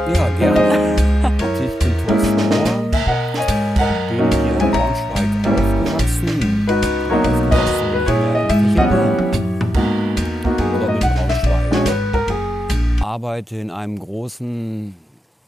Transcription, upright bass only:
0.00 0.12 C#2 medium
0.14 0.54 F2 medium
0.56 0.96 D#2 medium
0.97 1.38 C#2 medium
1.39 1.65 F#2 medium
1.67 muted upright bass stroke soft
1.81 2.07 E2 medium
2.09 muted upright bass stroke soft
2.23 2.63 G#2 medium
2.64 3.05 A#2 medium
3.06 3.47 B2 medium
3.48 3.88 G#2 medium
3.90 4.30 F#2 medium
4.31 4.72 C#2 medium
4.74 5.14 A#1 medium
5.16 5.56 G#1 medium
5.57 5.83 G1 medium
5.85 muted upright bass stroke soft
5.99 6.39 A#1 medium
6.41 6.81 G#1 medium
6.83 7.23 C#2 medium
7.24 7.65 B1 medium
7.66 8.06 D#2 loud
8.07 8.48 A#2 medium
8.49 8.76 G#2 medium
8.77 muted upright bass stroke soft
8.90 9.17 A2 medium
9.19 muted upright bass stroke soft
9.33 9.74 F#2 loud
9.75 10.16 G#2 medium
10.17 10.58 E2 medium
10.58 11.00 F#2 medium
11.01 11.42 B1 medium
11.43 11.84 A#1 medium
11.85 12.26 G#1 medium
12.27 12.68 F#1 medium
12.70 13.03 A#1 medium

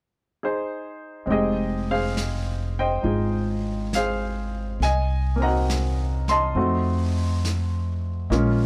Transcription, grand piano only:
0.43 1.28 D#4 soft
0.43 1.30 G#4 soft
0.43 1.26 C5 medium
1.26 4.80 G#3 soft
1.26 4.81 C4 soft
1.26 3.01 D#4 soft
1.30 3.02 G4 soft
1.30 1.90 G#4 soft
1.30 1.92 D#5 medium
1.30 2.78 G5 soft
1.91 3.04 G#4 soft
1.91 2.79 C5 soft
1.91 2.81 F5 medium
2.79 3.95 C5 soft
2.79 4.51 D#5 soft
2.79 3.90 G5 medium
3.02 4.80 D#4 soft
3.02 4.81 F4 soft
3.02 3.95 G#4 soft
3.95 4.79 G#4 soft
3.95 4.79 C5 soft
3.95 4.85 F5 medium
4.83 5.42 D#5 soft
4.83 5.44 G#5 medium
5.36 6.54 A#3 soft
5.36 6.54 C4 soft
5.42 6.55 D#4 soft
5.42 6.29 D#5 medium
5.42 6.53 F#5 soft
5.42 6.32 A#5 medium
5.47 6.56 F#4 soft
6.29 8.01 D#5 soft
6.29 8.01 A5 soft
6.29 8.00 C6 medium
6.56 8.31 A3 soft
6.56 8.31 C4 soft
6.56 8.32 D#4 soft
6.56 8.32 F#4 soft
8.30 8.65 G#3 soft
8.30 8.65 A#3 soft
8.30 8.65 C#4 soft
8.30 8.65 F4 soft

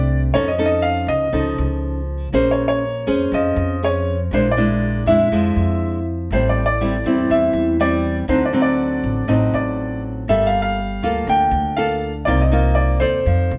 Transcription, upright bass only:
0.00 0.30 C2 medium
0.33 1.04 F2 medium
1.07 1.31 C#2 medium
1.33 1.56 C#2 medium
1.58 2.29 C#2 medium
2.33 3.03 A#1 medium
3.08 3.31 F2 medium
3.32 3.55 F2 medium
3.56 4.27 F2 medium
4.31 5.02 A#1 medium
5.06 5.29 F2 medium
5.32 5.55 F2 medium
5.56 6.27 F2 medium
6.31 7.01 A1 medium
7.04 7.28 E2 medium
7.30 7.53 E2 medium
7.53 8.25 E2 medium
8.28 8.99 D2 medium
9.04 9.27 A1 medium
9.28 9.51 A1 medium
9.53 10.24 A1 medium
10.28 10.99 G1 medium
11.03 11.26 D2 medium
11.27 11.51 D2 medium
11.51 12.23 D2 loud
12.27 12.98 C2 medium
13.01 13.25 D#2 medium
13.26 13.50 F2 medium
13.51 13.58 C2 medium

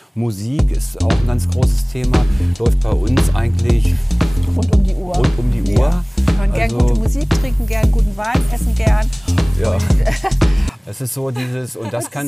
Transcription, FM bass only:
0.59 0.72 F1 loud
1.00 1.60 F2 medium
2.04 2.13 F1 loud
2.30 2.39 C2 medium
2.40 2.53 F2 medium
3.07 3.67 F2 medium
3.85 3.97 F2 loud
3.95 4.08 D#1 loud
4.11 4.20 A#1 medium
4.37 4.45 F2 loud
4.47 4.70 F2 medium
4.73 4.86 C2 loud
5.14 5.74 G1 medium
6.18 6.26 C2 loud
6.44 6.52 G1 medium
6.54 6.67 G1 medium
7.21 7.81 G1 medium
7.99 8.07 G1 loud
8.61 8.83 A#1 loud
8.87 9.00 F1 medium
9.28 9.87 F2 medium
10.31 10.40 F1 loud
10.57 10.66 C2 medium

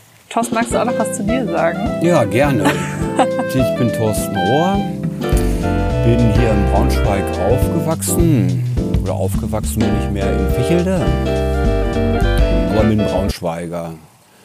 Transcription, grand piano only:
0.70 1.28 A2 soft
0.70 1.25 E3 soft
0.70 1.28 G3 soft
0.70 1.28 C4 soft
0.70 1.29 B4 soft
1.24 1.84 E2 soft
1.24 1.85 E3 soft
1.29 1.86 G#3 soft
1.29 1.88 D4 soft
1.35 1.87 B4 soft
1.87 2.44 A2 soft
1.87 2.44 E3 soft
1.87 2.43 G3 soft
1.87 2.44 C4 soft
1.87 2.45 B4 soft
2.44 3.02 D2 soft
2.44 3.02 D3 soft
2.44 3.00 G3 soft
2.44 3.02 E4 soft
2.44 3.02 C5 soft
2.96 3.56 A2 soft
2.96 3.57 E3 soft
3.01 3.59 G3 soft
3.01 3.61 C4 soft
3.07 3.62 C5 soft
3.58 4.16 E2 soft
3.58 4.15 E3 soft
3.58 4.17 G#3 soft
3.58 4.17 D4 soft
3.58 4.16 B4 soft
4.16 4.74 A2 soft
4.16 4.74 E3 soft
4.16 4.74 G3 soft
4.16 4.75 C4 soft
4.16 4.75 B4 soft
4.73 5.31 D2 soft
4.73 5.32 D3 soft
4.73 5.32 G3 soft
4.73 5.32 E4 soft
4.78 5.34 C5 soft
5.32 5.60 F3 medium
5.32 5.60 B3 medium
5.32 5.60 D4 medium
5.32 5.60 E4 medium
5.32 5.60 A4 medium
5.62 5.77 F3 soft
5.62 5.77 B3 soft
5.62 5.77 D4 soft
5.62 5.77 E4 soft
5.62 5.77 A4 medium
6.76 6.91 G3 medium
6.76 6.91 A#3 medium
6.76 6.91 D4 medium
6.76 6.92 E4 soft
6.76 6.92 A4 medium
7.62 7.77 F3 medium
7.62 7.78 B3 soft
7.62 7.78 D4 soft
7.62 7.78 E4 soft
7.62 7.78 A4 medium
8.08 8.18 F3 medium
8.08 8.18 B3 medium
8.08 8.18 D4 medium
8.08 8.19 E4 medium
8.08 8.19 G4 medium
8.77 8.92 F3 soft
8.77 8.92 B3 soft
8.77 8.92 D4 soft
8.77 8.92 E4 soft
8.77 8.93 A4 medium
10.21 10.36 G3 soft
10.21 10.36 A#3 soft
10.21 10.37 D4 soft
10.21 10.37 E4 soft
10.21 10.37 A4 medium
12.51 12.66 F3 medium
12.51 12.66 A3 medium
12.51 12.66 B3 medium
12.51 12.66 D4 medium
12.51 12.66 E4 medium

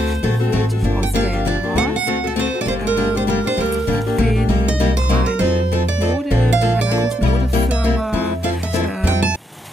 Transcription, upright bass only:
0.00 0.17 D2 medium
0.23 0.49 A#1 medium
0.53 0.79 A1 medium
0.82 1.56 G1 medium
1.74 2.48 D2 medium
2.66 3.39 G1 medium
3.58 3.82 D2 medium
3.87 4.13 A1 medium
4.18 4.44 A#1 medium
4.48 5.21 C2 medium
5.40 6.13 F2 medium
6.31 7.03 A#1 medium
7.21 7.94 C2 medium
8.12 8.85 F2 medium
9.03 9.36 F2 medium

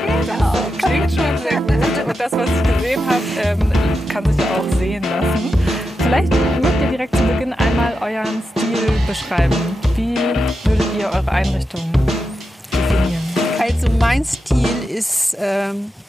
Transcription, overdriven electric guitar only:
0.08 0.21 C4 medium
0.08 0.20 F4 medium
0.08 0.20 A4 medium
0.08 0.20 E5 medium
0.86 1.01 C4 medium
0.86 1.01 F4 medium
0.86 1.02 A4 medium
0.86 1.02 F5 medium
1.17 1.33 C4 medium
1.17 1.34 F4 medium
1.17 1.34 A4 medium
1.17 1.34 E5 medium
1.82 1.98 C4 medium
1.82 1.98 F4 medium
1.82 1.98 A4 medium
1.82 1.98 E5 medium
2.46 2.59 C4 medium
2.46 2.59 F4 medium
2.46 2.59 A4 medium
2.46 2.59 E5 medium
2.64 2.77 C4 medium
2.64 2.77 F4 medium
2.64 2.77 A4 medium
2.64 2.77 E5 medium
3.74 3.90 C4 medium
3.74 3.90 F4 medium
3.74 3.91 A4 medium
3.74 3.91 E5 medium
4.39 4.55 C4 medium
4.39 4.55 F4 medium
4.39 4.55 A4 medium
4.39 4.55 E5 loud
5.03 5.15 C4 medium
5.03 5.16 F4 medium
5.03 5.16 A4 medium
5.03 5.16 E5 medium
5.22 5.34 C4 medium
5.22 5.35 F4 medium
5.22 5.34 A4 medium
5.22 5.34 E5 medium
6.00 6.15 C4 medium
6.00 6.15 F4 medium
6.00 6.16 A4 loud
6.00 6.16 F5 medium
6.32 6.54 C4 loud
6.32 6.55 F4 loud
6.32 6.55 A4 medium
6.32 6.55 E5 medium
6.64 6.87 C4 medium
6.64 6.87 F4 medium
6.64 6.87 A4 loud
6.64 6.87 E5 medium
7.14 7.36 C4 medium
7.14 7.36 F4 medium
7.14 7.36 A4 medium
7.14 7.36 E5 medium
7.60 7.84 C4 loud
7.60 7.84 F4 loud
7.60 7.83 A4 loud
7.60 7.83 E5 loud
10.17 10.29 C4 medium
10.17 10.29 E4 medium
10.17 10.29 A#4 medium
10.17 10.29 D#5 medium
10.35 10.47 C4 medium
10.35 10.47 E4 medium
10.35 10.47 A#4 medium
10.35 10.47 D#5 medium
12.73 12.85 C4 medium
12.73 12.85 E4 medium
12.73 12.85 A#4 medium
12.73 12.85 D#5 medium
12.90 13.03 C4 medium
12.90 13.03 E4 medium
12.90 13.03 A#4 medium
12.90 13.02 D#5 medium
13.36 13.52 C4 loud
13.36 13.52 E4 medium
13.36 13.52 A#4 loud
13.36 13.52 D#5 loud

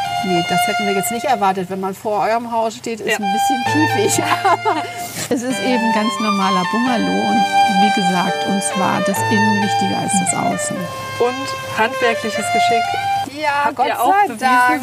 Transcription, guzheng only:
0.00 0.94 A2 medium
3.66 6.42 A2 medium
5.50 6.85 G3 medium
6.87 9.61 G3 medium
7.36 9.17 D4 medium
7.82 9.62 G4 soft
8.27 10.07 A4 medium
9.16 11.91 A2 medium

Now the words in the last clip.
Nee, das hätten wir jetzt nicht erwartet. Wenn man vor eurem Haus steht, ist ja. ein bisschen piefig. Aber es ist eben ein ganz normaler Bungalow. Und wie gesagt, uns war das Innen wichtiger als das Außen. Und handwerkliches Geschick. Ja, Habt Gott ihr auch sei Dank.